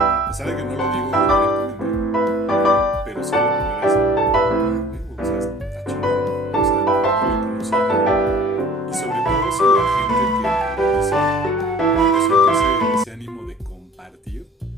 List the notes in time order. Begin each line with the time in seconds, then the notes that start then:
Already playing: E5 G5 B5 E6
0.44 D3 F#3 C4
0.79 C5 F#5 A5 C6
1.12 E3 G3 D4 E5 G5 B5 E6
1.29 D5 G5 B5 D6
1.79 A2 E3 C4
2.14 B4 E5 B5
2.48 G2 E3 B3 D5 G5 B5 D6
2.65 D5 G5 B5 D6
3.15 D3 F#3 C4
3.33 A4 D5 F#5 A5
3.82 E3 G3 D4 G4 D5 E5 G5
4.17 A4 A5
4.34 B4 E5 B5
4.50 A2 E3 C4
5.18 G2 E3 B3
5.86 D3 F#3 C4
6.03 B4 B5
6.53 E3 G3 D4 A4 A5
6.87 B4 E5 G5 B5
7.04 C5 E5 A5 C6
7.21 A2 E3 C4
7.72 B4 E5 B5
7.89 G2 E3 B3 A4 A5
8.06 G4 D5 E5 G5
8.58 D3 F#3 C4
8.92 F#5
9.09 A5
9.26 E3 E4 E5 B5
9.42 C6
9.59 G3 G4 B4 D6
9.76 E3 E4 E5 C6
10.09 A3 A4 B4 B5
10.44 E3 E4 E5 A5
10.61 G5
10.77 G3 G4 B4 G5
11.12 D3 D4 D5 A5
11.44 F#3 F#4 A4
11.58 G5
11.63 F#5
11.79 E3 E4 E5 A5
11.95 E3 E4 E5 B5
12.13 C6
12.29 G3 G4 B4 D6
12.47 E3 E4 E5 C6
12.80 A3 A4 B4 B5